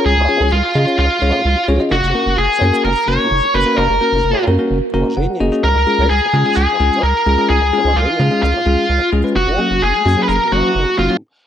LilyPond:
<<
  \new Staff \with { instrumentName = "Lead electric guitar" } { \time 4/4 \key des \major \tempo 4 = 129 aes'4 f'4 f'4. r8 | ges'4 aes'4 bes'8 des''4 ces''8 | bes'4. r2 r8 | bes'4 aes'4 aes'4 bes'4 |
aes'4 f'4 f'4. r8 | ges'4 aes'8.~ aes'32 ces''32 bes'8 ges'4 f'8 | }
  \new Staff \with { instrumentName = "Tine electric piano" } { \time 4/4 \key des \major << { r1 | r1 | r2 r8 bes''8 ges''8 ees''8 | r1 |
r1 | r1 | } \\ { <des' f' aes' des''>16 r16 <des' f' aes' des''>8 r8 <des' f' aes' ees''>16 <des' f' aes' des''>8 r16 <des' f' aes' des''>8 r8 <des' f' aes' des''>16 <des' f' aes' ees''>16 | r8 <bes des' ges' bes'>8 r8 <bes des' ges' bes'>16 <bes des' ges' bes'>8 r16 <bes des' ges' bes'>8 r8 <bes des' ges' bes'>16 <bes des' ges' bes'>16~ | <bes des' ges' bes'>16 r16 <bes des' ges' bes'>8 r8 <bes des' ges' bes'>16 <bes des' ges' bes'>8 r16 <bes des' ges' bes'>8 r8 <bes des' ges' aes'>16 <bes des' ges' aes'>16 | r8 <aes des' f' aes'>8 r8 <aes des' f' aes'>16 <aes des' f' aes'>8 r16 <aes des' f' aes'>8 r8 <aes des' f' aes'>16 <aes des' f' aes'>16~ |
<aes des' f' aes'>16 r16 <aes des' f' aes'>8 r8 <aes des' f' aes'>16 <aes des' f' aes'>8 r16 <aes des' f' aes'>8 r8 <aes des' f' aes'>16 <aes des' f' ces''>16 | r8 <ges bes des' ges'>8 r8 <ges bes des' ges'>16 <ges bes des' aes'>8 r16 <ges bes des' ges'>8 r8 <ges bes des' ges'>16 <ges bes des' ges'>16 | } >> }
  \new Staff \with { instrumentName = "Analog synth bass" } { \clef bass \time 4/4 \key des \major des,16 des,16 r16 des,16 des,16 r16 des16 r16 des,16 r16 des,16 r16 des,16 r16 des,16 r16 | ges,,16 ges,,16 r16 ges,,16 ges,,16 r16 ges,16 r16 ges,,16 r16 ges,,16 r16 ges,,16 r16 ges,,16 r16 | ges,,16 ges,,16 r16 ges,,16 ges,,16 r16 ges,16 r16 ges,,16 r16 ges,,16 r16 ges,,16 r16 ges,,16 r16 | des,16 des,16 r16 des,16 des,16 r16 des16 r16 des,16 r16 des,16 r16 des,16 r16 des,16 r16 |
des,16 des,16 r16 des,16 des,16 r16 des16 r16 des,16 r16 des,16 r16 des,16 r16 des,16 r16 | ges,,16 ges,,16 r16 ges,,16 ges,,16 r16 ges,16 r16 ges,,16 r16 ges,,16 r16 ges,,16 r16 ges,,16 r16 | }
>>